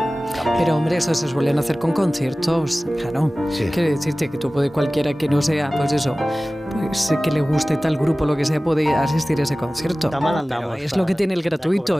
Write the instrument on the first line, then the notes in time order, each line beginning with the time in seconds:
grand piano
Already playing: F2 C3 A3 C4 F5 G5 A5 A#5
0.45 A#2 D5 F5 A#5
0.92 F3
1.39 A#3
1.88 D4
2.38 F3
2.87 A#3
3.36 G2 D4 A#4
3.86 D3
4.35 A#3
4.79 D3 D5
5.28 G2
5.71 D3 F5
6.18 A2 C5 G5
6.66 G3
7.09 C4 D#5
7.53 D#4 G5
7.99 G4
8.43 D#4
8.86 D#2 G5 A#5
9.32 A#2
9.78 D#3
10.21 G3 D#5 A5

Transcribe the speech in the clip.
También. Pero hombre, eso se suelen hacer con conciertos, Jano. Sí. Quiero decirte que tú puedes, cualquiera que no sea, pues eso, pues que le guste tal grupo, lo que sea, puede asistir a ese concierto. Está mal andamos Pero es lo que tiene el gratuito.